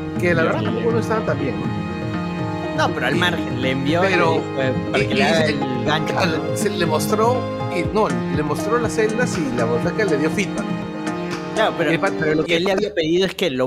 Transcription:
Already playing: F2 D#3 F3 G#4 D#5
0.16 G#3, mid tom
0.29 F3
0.41 D#3 D#4
0.54 C5, mid tom
0.65 F3 D#4
0.90 D#3, mid tom
1.14 D#4 F4
1.28 mid tom
1.39 D#3 F4
1.64 G#3, mid tom
1.78 F3
1.89 D#3 D#4
2.02 C5, mid tom
2.14 F3 D#4
2.38 D#3, mid tom
2.63 D#4 F4
2.76 mid tom
2.88 D#3 F4
3.13 G#3, mid tom
3.26 F3
3.38 D#3 D#4
3.51 C5, mid tom
3.63 F3 D#4
3.87 G#2 D#3 G#3 C5, mid tom
4.13 F4 G#4
4.25 mid tom
4.37 D#3 F4
4.62 C4, mid tom
4.75 F3
4.87 D#3 D#4
5.00 C5, mid tom
5.12 G#3 D#4
5.36 D#3, mid tom
5.61 F4 G#4
5.74 mid tom
5.86 D#3 F4 F5
6.11 C4, mid tom
6.24 F3
6.36 D#3 D#4
6.48 C5, mid tom
6.61 G#3 D#4
6.86 D#3, mid tom
7.10 C4 C5
7.22 C5, mid tom
7.35 C4 F5
7.60 G#4, mid tom
7.72 F5
7.84 F2 D#3 F3 D#4 G#4 D#5, kick
7.97 C5
8.09 F3 D#4, closed hi-hat, mid tom
8.34 D#3, kick
8.47 mid tom
8.59 D#4 F4, closed hi-hat
8.83 D#3 F4, kick, mid tom
9.08 G#3, closed hi-hat
9.21 F3, mid tom
9.33 D#3 D#4, kick, clap
9.46 C5
9.58 F3 D#4, closed hi-hat, mid tom
9.83 D#3, kick
9.96 mid tom
10.08 D#4 F4, closed hi-hat
10.32 D#3 F4, kick, mid tom
10.57 G#3, closed hi-hat
10.70 F3, mid tom
10.82 D#3 D#4, kick
10.94 C5
11.07 F3 D#4, closed hi-hat, mid tom
11.31 D#3, kick, clap
11.44 mid tom
11.56 D#4 F4, closed hi-hat
11.81 A#2 D3 F4 G4 D5, kick, mid tom
12.06 G3, closed hi-hat
12.19 F3, mid tom
12.31 D3 D4, kick

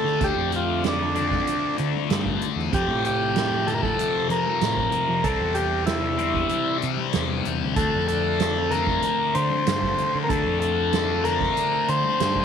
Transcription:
Already playing: D3 A3 C4 D4 F4 A4
0.04 D3, snare
0.21 D2 D3 A3 D4 G4, kick, closed hi-hat
0.37 F2
0.52 F4, closed hi-hat
0.84 snare, closed hi-hat
0.88 D4
1.15 D3 A3 D4, closed hi-hat, low conga
1.31 kick, high conga
1.47 closed hi-hat, low conga
1.78 D3, closed hi-hat
1.95 high conga
2.10 G2, snare, closed hi-hat
2.26 kick
2.41 closed hi-hat, low conga
2.56 E2, snare
2.73 F2 C3 F3 G4, kick, closed hi-hat
2.88 A2
3.05 G4, closed hi-hat
3.36 snare, closed hi-hat
3.67 F2 C3 F3 A4, closed hi-hat, low conga
3.74 A#4
3.83 A4, kick, high conga
3.99 closed hi-hat, low conga
4.30 F3 A#4, closed hi-hat
4.46 high conga
4.61 A2, snare, closed hi-hat
4.77 kick
4.92 closed hi-hat, low conga
5.08 F3
5.23 C2 C3 E3 G3 C4 D4 A4, kick, closed hi-hat
5.40 E2
5.54 G4, closed hi-hat
5.86 E4, snare, closed hi-hat
6.17 C3 G3 C4, closed hi-hat, low conga
6.34 kick, high conga
6.49 closed hi-hat, high conga, low conga
6.82 C3, closed hi-hat
6.97 high conga
7.13 E2, snare, closed hi-hat
7.28 high conga
7.43 E2, closed hi-hat, low conga
7.62 D2
7.75 D2 D3 F3 A3 C4 D4 A4, kick, closed hi-hat
7.95 F2
8.08 A4, closed hi-hat
8.40 snare, closed hi-hat
8.71 D3 A3 D4 A#4, closed hi-hat, low conga
8.87 kick, high conga
9.02 closed hi-hat, low conga
9.34 D3 C5, closed hi-hat
9.50 high conga
9.67 G2, snare, closed hi-hat
9.82 kick
9.97 closed hi-hat, low conga
10.15 D3
10.23 A#4
10.28 D2 D3 A3 D4 A4, kick, closed hi-hat
10.46 F2
10.60 A4, closed hi-hat
10.93 snare, closed hi-hat
11.24 D3 A3 D4 A#4, closed hi-hat, low conga
11.41 kick, high conga
11.57 closed hi-hat, low conga
11.88 D3 C5, closed hi-hat
12.04 high conga
12.20 G2, snare, closed hi-hat
12.36 kick

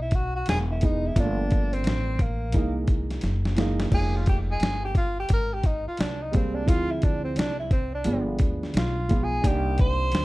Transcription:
Already playing: B1
0.01 E4
0.11 kick, closed hi-hat
0.15 F#4
0.36 F#4
0.46 E1 G#4, snare, closed hi-hat
0.71 E4
0.81 E3 G#3 B3 D#4, kick, closed hi-hat
0.85 D#4
1.07 E4
1.16 G1 F3 A3 A#3 D4, kick, closed hi-hat
1.20 D4
1.51 kick, closed hi-hat
1.73 C4, closed hi-hat
1.84 A1, snare, closed hi-hat
2.19 A#3, kick, closed hi-hat
2.52 C2 E3 G#3 A#3 D#4, kick, closed hi-hat
2.88 kick, closed hi-hat
3.11 snare, closed hi-hat
3.21 F#1, snare, closed hi-hat
3.45 snare
3.56 E3 G#3 A#3 D#4, snare, closed hi-hat
3.80 snare
3.91 F1 F3 G#3 A#3 D#4 G#4, kick, crash
4.16 F4
4.26 G4, kick, closed hi-hat
4.51 G#4
4.60 G1, snare, closed hi-hat
4.84 G4
4.95 F4, kick, closed hi-hat
5.20 G4
5.29 G#1, kick, closed hi-hat
5.33 A#4
5.54 G4
5.63 D#4, kick, closed hi-hat
5.86 F4, muted upright bass stroke
5.97 C2 D4, snare, closed hi-hat
6.22 D#4
6.32 G3 G#3 A#3 C4, kick, closed hi-hat
6.36 C4
6.55 D4
6.66 D2 F3 G#3 C4 E4 F4, kick, closed hi-hat
6.91 E4
7.02 D4, kick, closed hi-hat
7.24 C4
7.36 C2 D4, snare, closed hi-hat
7.59 E4
7.71 C4, kick, closed hi-hat
7.95 D4
8.04 G1 F3 G#3 B3 D4, closed hi-hat
8.39 D2, kick, closed hi-hat
8.63 snare
8.74 B1 F4, snare, closed hi-hat
9.09 F3 G#3 B3 F4, kick, closed hi-hat
9.24 G#4
9.42 C2 G3 A#3 D4 D#4, kick, closed hi-hat
9.46 G4
9.78 C5, kick, closed hi-hat
10.12 D2, snare, closed hi-hat

